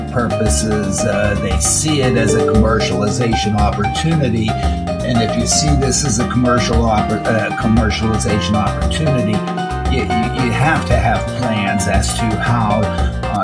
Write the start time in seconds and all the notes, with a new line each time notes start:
Already playing: D2 D3 F5
0.08 pandeiro, shaker
0.18 G#3 C4 F4, pandeiro
0.30 G#2 D#5, pandeiro, tamborim, shaker
0.45 D2 D3, pandeiro, tamborim, shaker, surdo
0.59 G#3 C4 F4, pandeiro, shaker
0.71 D5, pandeiro, tamborim, shaker
0.82 D2, pandeiro, shaker
0.97 G1 G2 F3 B3 D#4 D#5, pandeiro, tamborim, shaker, surdo
1.12 D5, pandeiro, tamborim, shaker
1.22 F3 B3 D#4 C5, pandeiro, surdo
1.35 D2 D5, pandeiro, shaker
1.50 G1, pandeiro, tamborim, shaker, surdo
1.63 F3 B3 D#4, pandeiro, tamborim, shaker
1.76 pandeiro
1.87 G2, pandeiro, tamborim, shaker
2.02 C2 C3 D#3 A#3 D4 C5, pandeiro, tamborim, shaker, surdo
2.17 pandeiro, shaker
2.28 D5, pandeiro
2.39 G2 D#3 A#3 D4, pandeiro, tamborim, shaker
2.54 C2 G2, pandeiro, tamborim, shaker, surdo
2.69 pandeiro, shaker
2.80 D#3 A#3 D4 D#5, pandeiro, tamborim, shaker
2.91 C3, pandeiro, shaker
3.07 C3 D#3 A#3 D4, pandeiro, tamborim, shaker, surdo
3.21 pandeiro, tamborim, shaker
3.31 G5, pandeiro, surdo
3.43 G2 D#3 A#3 D4, pandeiro, shaker
3.58 C2 G2, pandeiro, tamborim, shaker, surdo
3.73 pandeiro, tamborim, shaker
3.84 D#3 A#3 D4 G5, pandeiro
3.95 D#2, pandeiro, tamborim, shaker
4.10 F2 F3 G#3 D#4 G4, pandeiro, tamborim, shaker, surdo
4.25 pandeiro, shaker
4.36 pandeiro
4.47 C2 G#3 D#4 G4 F5, pandeiro, tamborim, shaker
4.63 F2 C3, pandeiro, tamborim, shaker, surdo
4.77 pandeiro, shaker
4.87 G#3 D#4 G4 D#5, pandeiro, tamborim
4.99 B1, pandeiro, shaker
5.15 A#1 A#2 G#3 B3 D4 F5, pandeiro, tamborim, shaker, surdo
5.29 D#5, pandeiro, tamborim, shaker
5.40 D5, pandeiro, shaker, surdo
5.51 F2 G#3 B3 D4 F5, pandeiro, shaker
5.67 A#1 F3, pandeiro, tamborim, shaker, surdo
5.82 pandeiro, tamborim, shaker
5.93 G#3 B3 D4, pandeiro
6.04 A#1, pandeiro, tamborim, shaker
6.19 D#2 D#3 G3 F4 G4 D5 D#5, pandeiro, tamborim, shaker, surdo
6.34 pandeiro, shaker
6.45 D#5, pandeiro
6.56 A#1 G3 D4 F4 G4 D5 D#5, pandeiro, tamborim, shaker
6.71 D#2 A#2, pandeiro, tamborim, shaker, surdo
6.85 G4 D5 D#5, pandeiro, shaker
6.97 G3 D4 F4 G4 D5 D#5 F5, pandeiro, tamborim
7.08 D#3 G4 D5 D#5, pandeiro, shaker
7.23 D#3 G3 D4 F4 G4 D5 D#5, pandeiro, tamborim, shaker, surdo
7.39 pandeiro, tamborim, shaker
7.48 D4 G4 D5 D#5 G5, pandeiro
7.60 A#1 G3 D4 F4 G4 D5 D#5, pandeiro, shaker
7.76 D#2 A#2, pandeiro, tamborim, shaker, surdo
7.90 G4 D5 D#5, pandeiro, tamborim, shaker
8.01 G3 D4 F4 G4 D5 D#5 G5, pandeiro
8.12 C2 G4 D5 D#5, pandeiro, tamborim, shaker
8.27 F2 F3 A3 D#4 F4 A4 C5 D#5, pandeiro, tamborim, shaker, surdo
8.43 pandeiro, shaker
8.54 D5, pandeiro, shaker
8.65 C2 F4 A4 C5 D#5, pandeiro, tamborim, shaker
8.80 F2 C3 A3 D#4 F#4, pandeiro, tamborim, shaker, surdo
8.95 A4 C5 D#5, pandeiro, shaker
9.06 A3 D#4 F4 F#4 A4 C5 D#5, pandeiro, tamborim
9.18 F3 A4 C5 D#5, pandeiro, shaker
9.33 F3 F4 A4 C5 D#5, pandeiro, tamborim, shaker, surdo
9.47 A3 D#4 F#4, pandeiro, tamborim, shaker
9.57 F4 A4 C5 D#5 F#5, pandeiro
9.69 C2 F4 A4 C5 D#5, pandeiro, shaker
9.85 F2 C3, pandeiro, tamborim, shaker, surdo
9.99 A3 D#4 F#4 A4 C5 D#5, pandeiro, tamborim, shaker
10.10 F4 A4 C5 D#5 F#5, pandeiro, shaker
10.22 C2 A4 C5 D#5, pandeiro, tamborim, shaker
10.37 A#1 A#3 D4 G4 A#4 C5 D5 G5, pandeiro, tamborim, shaker, surdo
10.53 pandeiro, shaker
10.62 C5, pandeiro, shaker
10.75 F2 D4 G4 A#4 C5 D5 G5, pandeiro, tamborim, shaker
10.90 A#1 F3, pandeiro, tamborim, shaker, surdo
11.02 A#4 D5 G5, pandeiro, shaker
11.14 D4 G4 A#4 C5 D5 G5, pandeiro, tamborim
11.26 A#2 A#4 D5 G5, pandeiro, shaker
11.41 A#3 D4 G4 A#4 C5 D5 G5, pandeiro, tamborim, shaker, surdo
11.56 pandeiro, tamborim, shaker
11.66 D4 A#4 D5 F5 G5, pandeiro
11.78 F2 D4 G4 A#4 C5 D5 G5, pandeiro, shaker
11.94 A#1 F3, pandeiro, tamborim, shaker, surdo
12.07 A#4 D5 G5, pandeiro, tamborim, shaker
12.18 D4 G4 A#4 C5 D5 F5 G5, pandeiro
12.30 A#1 A#4 D5 G5, pandeiro, tamborim, shaker
12.45 A#1 A#3 D4 G4 A#4 C5 D5 G5, pandeiro, tamborim, shaker, surdo
12.60 pandeiro, shaker
12.70 D5, pandeiro
12.83 F2 D4 G4 A#4 C5 D5 G5, pandeiro, tamborim, shaker
12.98 A#1 F3, pandeiro, tamborim, shaker, surdo
13.12 A#4 D5 G5, pandeiro, shaker
13.23 D4 G4 A#4 C5 D5 G5, pandeiro, tamborim